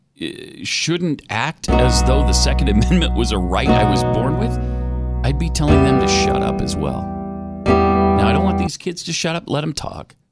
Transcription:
1.68 3.64 B1 medium
1.68 3.64 F#3 medium
1.68 3.65 B3 soft
1.68 3.66 D#4 soft
1.72 3.66 F#4 medium
3.66 5.64 B1 medium
3.66 5.63 F#3 soft
3.66 5.63 B3 soft
3.66 5.64 D#4 soft
3.66 5.65 F#4 medium
5.68 7.64 E2 medium
5.68 7.64 G3 medium
5.68 7.64 B3 soft
5.68 7.65 E4 medium
5.68 7.66 G4 medium
7.66 8.68 E2 medium
7.66 8.68 G3 medium
7.66 8.68 B3 soft
7.66 8.68 E4 soft
7.70 8.68 G4 soft

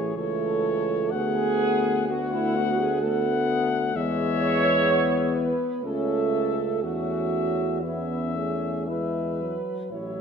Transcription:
0.00 0.12 A1 medium
0.00 0.12 E3 medium
0.00 0.12 A3 medium
0.00 0.16 G#4 medium
0.00 0.12 C#5 medium
0.16 1.14 C#2 medium
0.16 1.14 E3 medium
0.16 1.10 A3 medium
0.16 1.12 A4 medium
0.16 1.13 C#5 medium
1.11 3.95 D2 medium
1.11 2.08 A3 medium
1.11 2.06 B3 medium
1.11 2.07 G#4 loud
1.11 2.07 F#5 medium
2.08 3.00 A3 medium
2.08 3.00 B3 medium
2.08 2.32 F#4 medium
2.08 3.00 F#5 medium
2.32 2.55 E4 medium
2.55 2.78 F#4 medium
2.80 3.02 G#4 medium
3.01 3.98 A3 medium
3.01 3.94 B3 medium
3.01 3.49 A4 medium
3.01 3.98 F#5 medium
3.96 5.52 E2 medium
3.96 5.56 G#3 medium
3.96 5.80 B3 medium
3.96 5.31 C#5 loud
3.96 5.56 E5 medium
5.36 5.84 B4 medium
5.82 6.85 C#2 medium
5.82 6.79 A3 medium
5.82 6.68 C#4 medium
5.82 6.84 A4 medium
5.82 6.79 E5 medium
6.83 9.58 E2 medium
6.83 7.80 A3 soft
6.83 7.81 C#4 medium
6.83 7.82 F#4 medium
6.83 7.80 E5 medium
7.81 8.36 B3 medium
7.81 8.86 C#4 soft
7.81 8.34 E4 medium
7.81 8.85 E5 medium
8.34 8.90 A3 soft
8.34 8.86 G#4 medium
8.86 9.43 G#3 medium
8.86 9.58 E4 soft
8.86 9.91 B4 medium
8.86 9.56 E5 soft
9.41 9.92 F#3 soft
9.91 10.21 A1 medium
9.91 10.21 F#3 soft
9.91 10.21 E4 medium
9.91 10.21 C#5 medium
9.91 10.21 E5 medium

